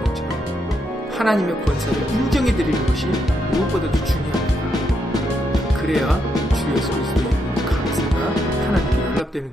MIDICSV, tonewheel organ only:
0, 0, Header, 1, 2, 480
1, 0, Start_track
1, 0, Key_signature, -4, "major"
1, 0, Tempo, 402685
1, 67, Time_signature, 4, 2, 24, 8
1, 10976, End_track
2, 0, Start_track
2, 0, Title_t, "Tonewheel organ"
2, 0, Program_c, 0, 16
2, 0, Note_on_c, 0, 58, 58
2, 0, Note_on_c, 0, 61, 58
2, 72, Note_on_c, 0, 55, 56
2, 72, Note_on_c, 0, 65, 71
2, 76, Note_on_c, 0, 51, 62
2, 1006, Note_off_c, 0, 58, 0
2, 1024, Note_off_c, 0, 55, 0
2, 1025, Note_off_c, 0, 65, 0
2, 1036, Note_on_c, 0, 57, 49
2, 1037, Note_on_c, 0, 59, 45
2, 1044, Note_on_c, 0, 68, 60
2, 1325, Note_off_c, 0, 61, 0
2, 1326, Note_off_c, 0, 68, 0
2, 1340, Note_on_c, 0, 61, 57
2, 1340, Note_on_c, 0, 68, 86
2, 1343, Note_on_c, 0, 63, 53
2, 1894, Note_off_c, 0, 68, 0
2, 1930, Note_on_c, 0, 67, 57
2, 1953, Note_off_c, 0, 61, 0
2, 1955, Note_off_c, 0, 63, 0
2, 1974, Note_off_c, 0, 67, 0
2, 1980, Note_off_c, 0, 51, 0
2, 1987, Note_off_c, 0, 57, 0
2, 1988, Note_off_c, 0, 59, 0
2, 1988, Note_on_c, 0, 67, 61
2, 1993, Note_on_c, 0, 58, 55
2, 1997, Note_on_c, 0, 68, 101
2, 2000, Note_on_c, 0, 60, 69
2, 2003, Note_on_c, 0, 63, 67
2, 2730, Note_off_c, 0, 67, 0
2, 2732, Note_off_c, 0, 58, 0
2, 2737, Note_off_c, 0, 60, 0
2, 2779, Note_on_c, 0, 70, 90
2, 2797, Note_off_c, 0, 68, 0
2, 2912, Note_off_c, 0, 63, 0
2, 2950, Note_on_c, 0, 54, 55
2, 2961, Note_on_c, 0, 58, 48
2, 2964, Note_off_c, 0, 70, 0
2, 2965, Note_on_c, 0, 60, 62
2, 2965, Note_on_c, 0, 75, 91
2, 2967, Note_on_c, 0, 72, 67
2, 2970, Note_on_c, 0, 66, 71
2, 3257, Note_on_c, 0, 73, 97
2, 3266, Note_off_c, 0, 75, 0
2, 3426, Note_off_c, 0, 72, 0
2, 3441, Note_on_c, 0, 72, 89
2, 3443, Note_off_c, 0, 73, 0
2, 3743, Note_off_c, 0, 72, 0
2, 3744, Note_on_c, 0, 70, 92
2, 3865, Note_off_c, 0, 54, 0
2, 3870, Note_off_c, 0, 58, 0
2, 3872, Note_off_c, 0, 60, 0
2, 3875, Note_off_c, 0, 66, 0
2, 3909, Note_off_c, 0, 70, 0
2, 3928, Note_on_c, 0, 51, 64
2, 3932, Note_on_c, 0, 53, 59
2, 3935, Note_on_c, 0, 65, 72
2, 3935, Note_on_c, 0, 68, 104
2, 3937, Note_on_c, 0, 60, 70
2, 4273, Note_off_c, 0, 51, 0
2, 4275, Note_off_c, 0, 53, 0
2, 4278, Note_off_c, 0, 60, 0
2, 4653, Note_off_c, 0, 68, 0
2, 4703, Note_on_c, 0, 67, 91
2, 4836, Note_off_c, 0, 65, 0
2, 4868, Note_off_c, 0, 67, 0
2, 4872, Note_on_c, 0, 51, 51
2, 4881, Note_on_c, 0, 55, 48
2, 4883, Note_on_c, 0, 65, 78
2, 4886, Note_on_c, 0, 57, 66
2, 4886, Note_on_c, 0, 60, 56
2, 5167, Note_off_c, 0, 60, 0
2, 5169, Note_on_c, 0, 67, 112
2, 5177, Note_on_c, 0, 63, 70
2, 5181, Note_on_c, 0, 60, 76
2, 5184, Note_off_c, 0, 65, 0
2, 5224, Note_off_c, 0, 51, 0
2, 5229, Note_off_c, 0, 55, 0
2, 5790, Note_off_c, 0, 63, 0
2, 5792, Note_off_c, 0, 60, 0
2, 5793, Note_off_c, 0, 57, 0
2, 5847, Note_on_c, 0, 61, 82
2, 5848, Note_on_c, 0, 68, 104
2, 5852, Note_off_c, 0, 67, 0
2, 5854, Note_on_c, 0, 65, 80
2, 6124, Note_on_c, 0, 49, 62
2, 6134, Note_on_c, 0, 56, 62
2, 6140, Note_on_c, 0, 60, 72
2, 6413, Note_off_c, 0, 49, 0
2, 6419, Note_off_c, 0, 56, 0
2, 6422, Note_off_c, 0, 60, 0
2, 6622, Note_on_c, 0, 70, 92
2, 6640, Note_off_c, 0, 68, 0
2, 6672, Note_off_c, 0, 70, 0
2, 6742, Note_on_c, 0, 74, 91
2, 6752, Note_off_c, 0, 61, 0
2, 6755, Note_off_c, 0, 65, 0
2, 6799, Note_off_c, 0, 74, 0
2, 6810, Note_on_c, 0, 75, 97
2, 6819, Note_on_c, 0, 68, 68
2, 7291, Note_on_c, 0, 73, 103
2, 7295, Note_off_c, 0, 75, 0
2, 7587, Note_off_c, 0, 73, 0
2, 7596, Note_on_c, 0, 72, 101
2, 7717, Note_off_c, 0, 68, 0
2, 7760, Note_on_c, 0, 53, 66
2, 7766, Note_on_c, 0, 55, 58
2, 7768, Note_on_c, 0, 70, 106
2, 7770, Note_off_c, 0, 72, 0
2, 7770, Note_on_c, 0, 67, 82
2, 7772, Note_on_c, 0, 61, 77
2, 8493, Note_off_c, 0, 53, 0
2, 8496, Note_off_c, 0, 55, 0
2, 8501, Note_off_c, 0, 61, 0
2, 8546, Note_on_c, 0, 68, 94
2, 8559, Note_off_c, 0, 70, 0
2, 8672, Note_off_c, 0, 67, 0
2, 8723, Note_on_c, 0, 56, 51
2, 8724, Note_off_c, 0, 68, 0
2, 8728, Note_on_c, 0, 57, 64
2, 8734, Note_on_c, 0, 61, 52
2, 8735, Note_on_c, 0, 66, 91
2, 8736, Note_on_c, 0, 63, 69
2, 8999, Note_off_c, 0, 66, 0
2, 9019, Note_off_c, 0, 63, 0
2, 9030, Note_on_c, 0, 71, 114
2, 9033, Note_on_c, 0, 63, 71
2, 9034, Note_on_c, 0, 66, 79
2, 9465, Note_off_c, 0, 71, 0
2, 9627, Note_off_c, 0, 56, 0
2, 9633, Note_off_c, 0, 61, 0
2, 9635, Note_off_c, 0, 57, 0
2, 9636, Note_off_c, 0, 63, 0
2, 9637, Note_off_c, 0, 66, 0
2, 9675, Note_on_c, 0, 54, 64
2, 9682, Note_on_c, 0, 56, 59
2, 9688, Note_on_c, 0, 68, 78
2, 9689, Note_on_c, 0, 75, 119
2, 9690, Note_on_c, 0, 64, 66
2, 9692, Note_on_c, 0, 71, 86
2, 10125, Note_off_c, 0, 75, 0
2, 10446, Note_off_c, 0, 71, 0
2, 10447, Note_off_c, 0, 68, 0
2, 10456, Note_on_c, 0, 76, 117
2, 10460, Note_on_c, 0, 71, 78
2, 10461, Note_on_c, 0, 68, 78
2, 10924, Note_on_c, 0, 75, 117
2, 10943, Note_off_c, 0, 76, 0
2, 10976, Note_off_c, 0, 54, 0
2, 10976, Note_off_c, 0, 56, 0
2, 10976, Note_off_c, 0, 64, 0
2, 10976, Note_off_c, 0, 68, 0
2, 10976, Note_off_c, 0, 71, 0
2, 10976, Note_off_c, 0, 75, 0
2, 10976, End_track
0, 0, End_of_file